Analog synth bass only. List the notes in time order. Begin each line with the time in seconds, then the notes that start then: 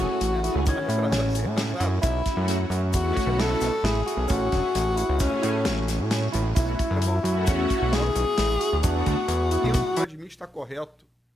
0.21 A1
0.55 C#2
0.88 A2
1.11 A1
1.45 A2
1.80 F#2
2.03 B1
2.37 F#2
2.70 F#2
2.94 E2
3.26 B1
3.61 B1
3.83 A1
4.17 B1
4.30 A1
4.52 E1
4.75 A1
5.09 C#2
5.43 A2
5.66 A1
5.99 A2
6.34 A1
6.56 B1
6.90 F#2
7.24 F#2
7.47 E2
7.82 B1
8.16 B1
8.38 A1
8.73 D2
8.83 E2
9.06 D2
9.28 E2
9.64 B1
9.97 E3